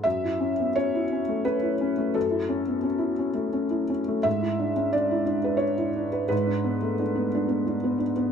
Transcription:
\new Staff \with { instrumentName = "Felt piano" } { \time 3/4 \key fis \minor \tempo 4 = 87 << { e''4 cis''4 b'4 | a'2~ a'8 r8 | e''4 d''4 cis''4 | b'2~ b'8 r8 | } \\ { fis,16 e'16 cis'16 b16 cis'16 e'16 cis'16 a16 cis'16 e'16 cis'16 a16 | fis,16 e'16 cis'16 b16 cis'16 e'16 cis'16 a16 cis'16 e'16 cis'16 a16 | gis,16 e'16 d'16 cis'16 d'16 e'16 d'16 b'16 d'16 e'16 d'16 b'16 | gis,16 d'16 b16 a16 d'16 b16 d'16 b16 d'16 b16 d'16 b16 | } >> }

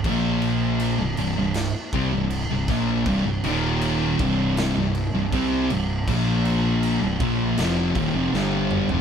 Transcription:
<<
  \new Staff \with { instrumentName = "Distorted electric guitar" } { \clef bass \time 4/4 \key c \minor \tempo 4 = 80 <bes, f bes>4~ <bes, f bes>16 <c, g,>16 <c, g,>16 <c, g,>8 r16 <c g>16 <c, g,>8 <c, g,>16 <bes, f bes>8 | <c, g,>16 <c, g,>16 <ees, bes, ees>4 <c, g, c>8. <c, g,>8 <c, g,>16 <c g c'>8 <c, g,>8 | <bes, f bes>4~ <bes, f bes>16 <c, g,>16 <bes, f bes>8 <f, c f>8 <ees, bes,>16 <f, c>16 <g, d g>8. <f, c>16 | }
  \new Staff \with { instrumentName = "Distorted electric guitar" } { \clef bass \time 4/4 \key c \minor <bes, f bes>4~ <bes, f bes>16 <c, g,>16 <c, g,>16 <c, g,>8 r16 <c g>16 <c, g,>8 <c, g,>16 <bes, f bes>8 | <c, g,>16 <c, g,>16 <ees, bes, ees>4 <c, g, c>8. <c, g,>8 <c, g,>16 <c g c'>8 <c, g,>8 | <bes, f bes>4~ <bes, f bes>16 <c, g,>16 <bes, f bes>8 <f, c f>8 <ees, bes,>16 <f, c>16 <g, d g>8. <f, c>16 | }
  \new Staff \with { instrumentName = "Fingered electric bass" } { \clef bass \time 4/4 \key c \minor bes,,4~ bes,,16 c,,16 c,,16 c,,8 r16 c,16 c,,8 c,,16 bes,,8 | c,,16 c,,16 ees,,4 c,,8. c,,8 c,,16 c,8 c,,8 | bes,,4~ bes,,16 c,,16 bes,,8 f,,8 ees,,16 f,,16 g,,8. f,,16 | }
  \new DrumStaff \with { instrumentName = "Drums" } \drummode { \time 4/4 <cymc bd>8 cymc8 cymc8 cymc8 <cymc sn>8 <cymc bd>8 cymc8 <cymc bd sn>8 | <cymc bd>8 cymc8 cymc8 <cymc bd>8 <cymc sn>8 cymc8 <cymc bd>8 cymc8 | <cymc bd>8 cymc8 cymc8 <cymc bd>8 <cymc sn>8 <cymc bd>8 sn16 tommh16 toml16 tomfh16 | }
>>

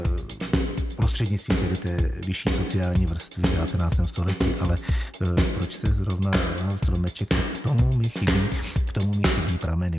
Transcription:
\new DrumStaff \with { instrumentName = "Drums" } \drummode { \time 4/4 \tempo 4 = 124 <hh bd>16 hh16 hh16 <hh sn>16 <hh bd sn>8 <hh bd>16 hh16 <hh bd>16 hh16 hh16 hh16 <hh bd sn>8 hh16 hh16 | <hh bd>8 hh16 hh16 <hh bd sn>8 hh16 hh16 <hh bd>16 hh16 hh16 hh16 <hh bd sn>8 hh16 hh16 | <hh bd>16 hh16 hh16 <hh sn>16 <hh bd sn>8 <hh bd>16 hh16 <hh bd>16 hh16 hh16 hh16 <hh bd sn>8 hh16 hh16 | <hh bd>8 hh16 hh16 <hc hh bd sn>8 hh16 hh16 <hh bd>16 hh16 hh16 hh16 <hc hh bd sn>8 hh16 hh16 |
<hh bd>16 hh16 hh16 <hh sn>16 <hc hh bd sn>8 <hh bd>16 hh16 <hh bd>16 hh16 hh16 hh16 <hc hh bd sn>8 hh16 hh16 | }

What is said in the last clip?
prostřednictvím tedy té vyšší sociální vrstvy v 19. století, ale e, proč se zrovna na stromeček, tak k tomu mi chybí, k tomu mi chybí prameny.